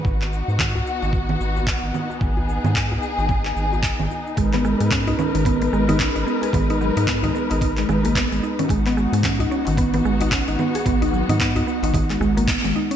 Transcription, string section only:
0, 0, Header, 1, 2, 480
1, 0, Start_track
1, 0, Key_signature, 5, "minor"
1, 0, Tempo, 540541
1, 44, Time_signature, 4, 2, 24, 8
1, 11503, End_track
2, 0, Start_track
2, 0, Title_t, "String section"
2, 0, Program_c, 0, 48
2, 44, Note_on_c, 0, 66, 81
2, 46, Note_on_c, 0, 59, 72
2, 46, Note_on_c, 0, 63, 66
2, 1944, Note_off_c, 0, 66, 0
2, 1962, Note_on_c, 0, 68, 80
2, 3849, Note_off_c, 0, 59, 0
2, 3864, Note_off_c, 0, 68, 0
2, 3876, Note_on_c, 0, 56, 77
2, 3876, Note_on_c, 0, 71, 75
2, 3879, Note_on_c, 0, 70, 66
2, 7684, Note_off_c, 0, 56, 0
2, 7684, Note_off_c, 0, 71, 0
2, 7685, Note_off_c, 0, 70, 0
2, 7721, Note_on_c, 0, 59, 79
2, 7724, Note_on_c, 0, 66, 76
2, 11503, Note_off_c, 0, 59, 0
2, 11503, Note_off_c, 0, 63, 0
2, 11503, Note_off_c, 0, 66, 0
2, 11503, End_track
0, 0, End_of_file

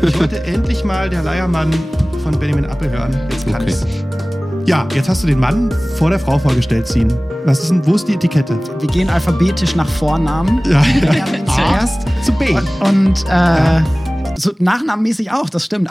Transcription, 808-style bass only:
0, 0, Header, 1, 2, 480
1, 0, Start_track
1, 0, Key_signature, -3, "minor"
1, 0, Tempo, 397351
1, 1137, Time_signature, 4, 2, 24, 8
1, 17351, End_track
2, 0, Start_track
2, 0, Title_t, "808-style bass"
2, 0, Program_c, 0, 38
2, 0, Note_on_c, 0, 36, 111
2, 609, Note_off_c, 0, 36, 0
2, 656, Note_on_c, 0, 36, 109
2, 769, Note_off_c, 0, 36, 0
2, 776, Note_on_c, 0, 36, 103
2, 2168, Note_off_c, 0, 36, 0
2, 2336, Note_on_c, 0, 36, 101
2, 2797, Note_off_c, 0, 36, 0
2, 2815, Note_on_c, 0, 43, 102
2, 3046, Note_off_c, 0, 43, 0
2, 3056, Note_on_c, 0, 31, 111
2, 4448, Note_off_c, 0, 31, 0
2, 4496, Note_on_c, 0, 31, 103
2, 4609, Note_off_c, 0, 31, 0
2, 4616, Note_on_c, 0, 43, 102
2, 6008, Note_off_c, 0, 43, 0
2, 6177, Note_on_c, 0, 31, 105
2, 6868, Note_off_c, 0, 31, 0
2, 6897, Note_on_c, 0, 36, 114
2, 8288, Note_off_c, 0, 36, 0
2, 8335, Note_on_c, 0, 36, 106
2, 8451, Note_off_c, 0, 36, 0
2, 8456, Note_on_c, 0, 36, 102
2, 8802, Note_off_c, 0, 36, 0
2, 10736, Note_on_c, 0, 31, 115
2, 10966, Note_off_c, 0, 31, 0
2, 10976, Note_on_c, 0, 38, 103
2, 11898, Note_off_c, 0, 38, 0
2, 11936, Note_on_c, 0, 31, 104
2, 12627, Note_off_c, 0, 31, 0
2, 12657, Note_on_c, 0, 31, 114
2, 13348, Note_off_c, 0, 31, 0
2, 13857, Note_on_c, 0, 31, 104
2, 14087, Note_off_c, 0, 31, 0
2, 14096, Note_on_c, 0, 31, 103
2, 14557, Note_off_c, 0, 31, 0
2, 14577, Note_on_c, 0, 36, 118
2, 14807, Note_off_c, 0, 36, 0
2, 14817, Note_on_c, 0, 36, 110
2, 15177, Note_on_c, 0, 34, 102
2, 15195, Note_off_c, 0, 36, 0
2, 15405, Note_off_c, 0, 34, 0
2, 15778, Note_on_c, 0, 36, 106
2, 16468, Note_off_c, 0, 36, 0
2, 16497, Note_on_c, 0, 36, 113
2, 16727, Note_off_c, 0, 36, 0
2, 16737, Note_on_c, 0, 36, 109
2, 17351, Note_off_c, 0, 36, 0
2, 17351, End_track
0, 0, End_of_file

